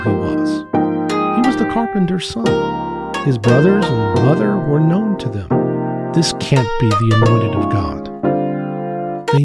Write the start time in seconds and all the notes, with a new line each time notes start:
Already playing: C5
0.05 G#2 F3 A#3 D#4 G4
0.73 G#2 F3 A#3 D#4 G5
1.10 G#4
1.44 G4
2.44 C#2 F3 A#3 D#4 G4 A#4
3.14 C#5
3.44 C#2 F3 A#3 D#4 A#4 C#5
3.48 C5
3.82 A#4
4.14 C3 F3 A#3 D#4 F#4 C5
4.22 G4
5.50 C3 F3 A#3 D#4 G4
6.56 A#4
6.91 D#5
7.11 D5
7.21 C3 F3 A#3 D#4 A#4
7.26 C#5
7.55 D#3 G#3 C#4 F4
8.23 D3 G3 C4 F4
9.28 A#4